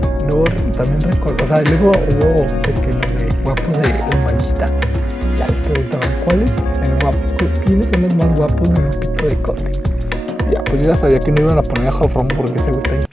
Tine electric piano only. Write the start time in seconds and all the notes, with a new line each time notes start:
0.02 A#3 C#4 D#4 F#4 C#5
1.66 A#3 C#4 D#4 F#4 B4
1.75 C#5
2.20 A#3 C#4 D#4 F#4 C#5
3.58 D#5
3.74 D#5 F#5
3.86 F5 G#5
4.01 F#5 A#5
4.11 B3 C#4 F4 G#4 C#5
6.02 B3 C#4 F4 G#4 C#5
6.57 B3 C#4 F4 G#4 C5
6.66 C#5
8.20 B3 C#4 F4 G#4 D#5
8.74 A#3 D#4 F#4 C#5
10.11 A#3 D#4 F#4 D#5
10.38 A#3 D#4 F#4 C5
10.47 C#5
10.93 A#3 D#4 F#4 C#5
12.29 A#3 D#4 F#4 A#4
12.57 A#3 D#4 F#4 C#5
12.84 B3 F4 G#4 C#5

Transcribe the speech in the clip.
Luego también recordé, o sea, luego hubo de que los de guapos de El Marista. Ya les preguntaban, ¿cuál es el guapo? ¿Quiénes son los más guapos del grupito de Cote? Ya, pues yo ya sabía que no iban a poner a Jofromo porque ese güey está